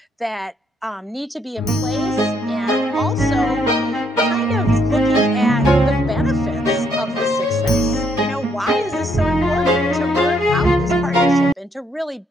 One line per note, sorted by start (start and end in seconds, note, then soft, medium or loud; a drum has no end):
1.56 2.99 G#2 soft
1.56 3.17 G#3 soft
1.60 3.08 D#4 soft
1.60 3.17 G#4 soft
1.67 2.07 G#1 soft
1.67 1.75 A#3 medium
1.67 triangle soft
1.92 2.17 C4 soft
2.17 2.43 G#3 medium
2.17 2.25 G#4 soft
2.17 2.26 D#5 soft
2.17 2.26 G#5 soft
2.43 2.67 A#3 medium
2.67 2.92 C4 medium
2.67 2.75 G#4 soft
2.67 2.76 D#5 soft
2.67 2.76 G#5 soft
2.93 3.01 D#4 medium
3.00 4.48 G#2 soft
3.04 4.62 A#3 soft
3.09 4.57 D#4 soft
3.13 3.57 G#1 medium
3.13 4.66 G4 soft
3.18 3.42 C#4 medium
3.43 3.67 C4 medium
3.67 3.92 A#3 medium
3.67 3.75 A#4 soft
3.67 3.76 D#5 soft
3.67 3.77 G5 soft
3.93 4.01 C4 medium
4.17 4.66 A#3 medium
4.17 4.25 A#4 medium
4.17 4.26 D#5 medium
4.17 4.26 G5 medium
4.49 5.59 G#2 medium
4.53 6.11 C4 soft
4.58 5.63 D#4 soft
4.62 5.60 G#4 soft
4.67 5.06 G#1 medium
4.67 4.75 A#3 medium
4.91 5.15 C4 medium
5.16 5.41 G#3 medium
5.16 5.24 G#4 soft
5.16 5.24 D#5 soft
5.16 5.24 G#5 medium
5.41 5.66 A#3 medium
5.48 6.09 C#3 soft
5.53 6.11 C#4 soft
5.57 6.13 F4 soft
5.61 6.15 G#4 soft
5.66 6.05 C#2 medium
5.66 5.90 C4 medium
5.66 5.74 F4 soft
5.66 5.74 C#5 soft
5.66 5.74 G#5 soft
5.90 5.98 C#4 medium
5.98 7.60 D#3 soft
6.02 7.63 A#3 soft
6.06 7.57 D#4 soft
6.11 7.67 G4 soft
6.15 6.56 D#2 soft
6.15 7.15 A#3 medium
6.66 6.74 G4 soft
6.66 6.75 C#5 soft
6.66 6.74 D#5 soft
6.92 7.00 D#5 soft
7.16 7.24 G4 soft
7.16 7.42 C5 soft
7.16 7.25 D#5 soft
7.42 7.67 C#5 soft
7.49 9.10 G#2 soft
7.53 9.02 G#3 soft
7.58 9.14 D#4 soft
7.63 9.11 G#4 soft
7.67 8.07 G#1 medium
7.67 7.91 A#3 medium
7.67 triangle soft
7.92 8.17 C4 soft
8.17 8.25 G#3 medium
8.17 8.26 G#4 soft
8.17 8.26 D#5 soft
8.42 8.50 A#3 medium
8.67 8.76 C4 medium
8.67 8.75 G#4 soft
8.67 8.75 D#5 soft
8.92 9.00 D#4 medium
8.99 10.58 F2 soft
9.04 10.60 G#3 soft
9.08 10.55 F4 soft
9.13 9.56 F1 medium
9.13 10.65 G#4 soft
9.18 9.42 D#4 medium
9.42 9.66 F4 medium
9.66 9.91 C#4 medium
9.66 9.74 G#4 soft
9.66 9.74 C5 soft
9.66 9.75 F5 soft
9.91 10.16 D#4 medium
10.15 10.40 F4 medium
10.15 10.24 G#4 soft
10.15 10.23 C5 soft
10.15 10.25 F5 medium
10.40 10.64 G#4 medium
10.48 11.53 C#3 soft
10.52 11.53 F3 soft
10.57 11.53 F4 soft
10.61 11.04 C#2 medium
10.61 11.53 A#4 soft
10.65 10.73 F4 medium
10.90 10.98 F4 medium
11.14 11.53 C#4 medium
11.14 11.22 F4 soft
11.14 11.23 A#4 soft
11.14 11.23 F5 soft
11.46 11.53 D#3 soft